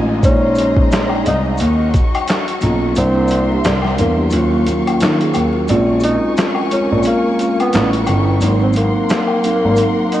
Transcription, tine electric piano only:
0.00 0.23 G#3 medium
0.00 0.25 C4 medium
0.00 0.24 D#4 medium
0.00 0.24 F4 loud
0.23 1.17 G#3 medium
0.23 1.17 C#4 medium
0.23 1.18 D#4 loud
0.23 1.17 C5 medium
2.61 2.86 F#3 medium
2.61 2.86 A#3 medium
2.61 2.87 C#4 medium
2.61 2.87 F4 medium
2.96 3.30 G3 medium
2.96 3.31 A#3 medium
2.96 3.31 D4 medium
2.96 3.32 E4 medium
3.51 3.64 G3 medium
3.51 3.65 A#3 medium
3.51 3.65 D4 medium
3.51 3.66 G4 medium
3.97 4.11 G3 medium
3.97 4.11 A#3 medium
3.97 4.12 D4 medium
3.97 4.12 E4 medium
4.17 4.31 G3 medium
4.17 4.31 A#3 medium
4.17 4.32 D4 medium
4.17 4.33 G4 medium
4.31 5.42 F#3 loud
4.31 5.42 A#3 medium
4.31 5.42 C#4 medium
4.31 5.01 F4 loud
5.22 5.35 G#4 medium
5.35 5.53 A#4 medium
5.56 5.87 F#4 medium
5.69 6.38 G#3 loud
5.69 6.38 C4 medium
5.69 6.39 C#4 medium
5.69 6.39 F4 loud
6.71 7.19 G#3 medium
6.71 7.19 C4 medium
6.71 7.20 C#4 medium
6.71 7.20 F4 medium
7.39 7.73 G#3 medium
7.39 7.73 C4 medium
7.39 7.74 C#4 medium
7.39 7.74 F4 medium
7.73 8.30 G3 medium
7.73 8.30 B3 medium
7.73 8.31 C#4 medium
7.73 8.31 E4 medium
8.39 9.09 F#3 medium
8.39 9.10 A#3 medium
8.39 9.10 C4 medium
8.39 9.11 D#4 loud
9.43 10.20 F#3 medium
9.43 10.20 A#3 medium
9.43 10.20 C4 medium
9.43 10.20 D#4 medium

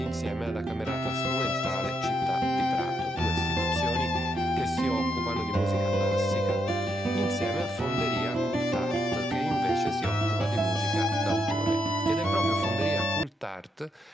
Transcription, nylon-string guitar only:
0.00 0.83 E2 medium
0.00 0.18 G4 medium
0.06 0.39 C4 medium
0.26 0.59 G4 medium
0.46 0.67 F4 medium
0.67 0.86 G4 medium
0.87 3.15 C3 medium
1.05 1.37 G4 medium
1.25 1.44 C5 medium
1.44 1.64 D5 medium
1.64 1.95 C5 medium
1.84 2.14 G4 medium
2.03 2.22 F4 medium
2.22 2.53 G4 medium
2.42 2.72 C4 medium
2.60 2.91 G4 medium
2.79 2.99 F4 medium
2.99 3.18 G4 medium
3.17 5.49 E2 medium
3.37 3.69 G4 medium
3.57 3.76 C5 medium
3.76 3.95 D5 medium
3.96 4.28 C5 medium
4.15 4.49 G4 medium
4.36 4.57 F4 medium
4.57 4.89 G4 medium
4.78 5.09 C4 medium
4.97 5.27 G4 medium
5.17 5.35 F4 medium
5.36 5.54 G4 medium
5.54 7.75 G2 medium
5.74 6.03 G4 medium
5.93 6.11 B4 medium
6.11 6.29 C5 medium
6.31 6.60 B4 medium
6.50 6.79 G4 medium
6.69 6.86 F4 medium
6.87 7.16 G4 medium
7.05 7.34 B3 medium
7.23 7.53 G4 medium
7.42 7.60 F4 medium
7.60 7.78 G4 medium
7.79 10.00 B2 medium
7.98 8.27 G4 medium
8.16 8.46 D4 medium
8.34 8.53 E4 medium
8.54 8.85 D4 medium
8.73 9.05 G4 medium
8.93 9.13 F4 medium
9.12 9.43 G4 medium
9.31 9.61 D4 medium
9.51 9.79 G4 medium
9.69 9.86 F4 medium
9.87 10.04 G4 medium
10.04 12.21 G#2 medium
10.21 10.50 E4 medium
10.40 10.57 D5 medium
10.57 10.75 E5 medium
10.75 11.05 D5 medium
10.93 11.23 E4 medium
11.12 11.31 D4 medium
11.30 11.60 E4 medium
11.48 11.79 D4 medium
11.67 11.97 E4 medium
11.85 12.05 D4 medium
12.06 12.25 E4 medium
12.24 13.23 G2 medium
12.43 12.74 E4 medium
12.62 12.81 C#5 medium
12.81 12.99 D5 medium
12.99 13.23 C#5 medium
13.19 13.23 E4 medium

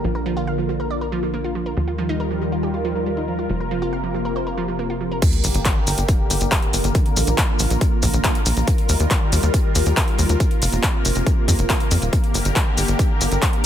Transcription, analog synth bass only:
0.04 1.75 A#1 medium
1.77 3.47 D#2 medium
3.49 5.20 F1 medium
5.44 5.50 G1 medium
5.55 5.61 G1 medium
5.87 5.94 G1 loud
5.98 6.04 G1 medium
6.30 6.37 G1 loud
6.41 6.47 G1 medium
6.73 6.80 G1 loud
6.84 6.91 G1 medium
7.16 7.23 A#1 loud
7.27 7.34 A#1 medium
7.60 7.66 A#1 loud
7.70 7.77 A#1 medium
8.03 8.09 A#1 loud
8.14 8.20 A#1 medium
8.46 8.52 A#1 medium
8.57 8.63 A#1 medium
8.89 8.96 D#2 loud
9.00 9.06 D#2 medium
9.32 9.39 D#2 loud
9.43 9.50 D#2 medium
9.75 9.82 D#2 medium
9.86 9.93 D#2 medium
10.19 10.25 D#2 medium
10.29 10.36 D#2 medium
10.62 10.68 F1 medium
10.73 10.79 F1 medium
11.05 11.11 F1 loud
11.16 11.22 F1 medium
11.48 11.55 F2 medium
11.59 11.65 F1 medium
11.91 11.98 F2 medium
12.02 12.09 D#1 medium
12.34 12.41 G1 loud
12.45 12.52 G1 medium
12.78 12.84 G1 loud
12.88 12.95 G1 medium
13.21 13.27 G1 loud
13.32 13.38 G1 medium

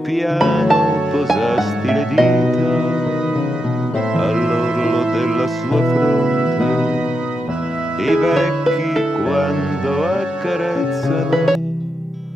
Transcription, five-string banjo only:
0.41 0.70 B5 loud
0.70 1.29 A5 medium
1.30 1.60 G#5 medium
1.58 1.88 F#5 medium
1.88 2.17 E5 medium
2.18 3.61 D#5 medium
8.08 8.38 G#4 medium
8.36 8.66 C#5 medium
8.66 8.74 B4 medium
8.96 9.80 A4 medium
11.32 11.47 B4 medium
11.48 11.55 C#5 medium

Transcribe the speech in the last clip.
piano posasti le dita all'orlo della sua fronte i vecchi quando accarezzano